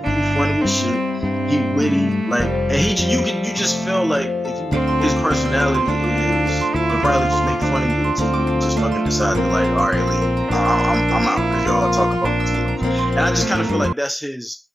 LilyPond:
<<
  \new Staff \with { instrumentName = "Mandolin" } { \time 4/4 \key d \minor \tempo 4 = 104 r1 | r1 | f''16 c'''16 f''16 d'''16 f''16 e'''16 f''16 c'''16 f''16 d'''16 f''16 e'''16 f''16 c'''16 f''16 d'''16 | f''16 c'''16 f''16 d'''16 f''16 e'''16 f''16 c'''16 f''16 d'''16 f''16 e'''16 f''16 c'''16 f''16 d'''16 |
f''16 bes''16 f''16 c'''16 f''16 e'''16 f''16 bes''16 f''16 c'''16 f''16 e'''16 f''16 bes''16 f''16 c'''16 | f''16 bes''16 f''16 c'''16 f''16 e'''16 f''16 bes''16 f''16 c'''16 f''16 e'''16 f''16 bes''16 f''16 c'''16 | }
  \new Staff \with { instrumentName = "Steel-string acoustic guitar" } { \time 4/4 \key d \minor r1 | r1 | <d f c' f' a'>8 <c' f' a'>8 <f c' f' a'>8 <c' f' a'>8 <d f c' f' a'>4 <f c' f' a'>8 <c' f' a'>8 | <d f c' f' a'>8 <c' f' a'>8 <f c' f' a'>4 <d f c' f' a'>4 <f c' f' a'>4 |
<bes c' f' bes'>8 <c' f' bes'>8 <bes c' f' bes'>8 <c' f' bes'>8 <bes c' f' bes'>4 <bes c' f' bes'>4 | <bes c' f' bes'>8 <c' f' bes'>8 <bes c' f' bes'>8 <c' f' bes'>8 <bes c' f' bes'>4 <bes c' f' bes'>8 <c' f' bes'>8 | }
  \new Staff \with { instrumentName = "Steel-string acoustic guitar" } { \time 4/4 \key d \minor << { e'8 e'4 e'4. e'8 e'8 | <f g f' a'>8 f'4 a'4. f'8 a'8 | r1 | r1 |
r1 | r1 | } \\ { g,4 g4 g,4 g4 | f,4 f4 c4 f4 | r1 | r1 |
r1 | r1 | } >> }
  \new Staff \with { instrumentName = "Felt piano" } { \time 4/4 \key d \minor r1 | r1 | <a d' f' c''>8 r8 <a d' f' d''>8 r8 <a d' f' a'>8 r8 <a d' f' c''>8 r8 | <a d' f' c''>8 r8 <a d' f' c''>8 r8 <a d' f' c''>8 r8 <a d' f' d''>8 r8 |
<bes c' f' c''>8 r8 <bes c' f' a'>8 r8 <bes c' f' c''>8 r8 <bes c' f' d''>8 r8 | <bes c' f' c''>8 r8 <bes c' f' d''>8 r8 <bes c' f' c''>8 r8 <f c' f' c''>8 r8 | }
  \new Staff \with { instrumentName = "Felt piano" } { \clef bass \time 4/4 \key d \minor r1 | r1 | <d, d>1 | <d, d>1 |
<bes,, bes,>1 | <bes,, bes,>1 | }
  \new Staff \with { instrumentName = "Cello" } { \time 4/4 \key d \minor d'4 c'4 c'4 a4 | g4 g4 a4. r8 | c'4 c'4 d'4. e'8 | f'4 d'4 c'4 a8. r16 |
c'4 c'4 d'4. e'8 | f'4 d'4 c'4 a8. r16 | }
  \new Staff \with { instrumentName = "Fingered electric bass" } { \clef bass \time 4/4 \key d \minor g,,4 g,8 r8 g,2 | f,,4 f,8 r2 r8 | d,4 d,4 d,4. d,8 | d,4 d,4 d,4. d,8 |
bes,,4 bes,,4 bes,,4. bes,,8 | bes,,4 bes,,4 bes,,4~ bes,,16 a,16 g,16 f,16 | }
>>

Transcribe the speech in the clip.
he funny as shit. He witty, like, and he you could you just feel like if you his personality is he'll probably just make fun of you until you just fucking decide to like, all right, leave. I, I'm I'm out because y'all are talking about me too much. And I just kind of feel like that's his.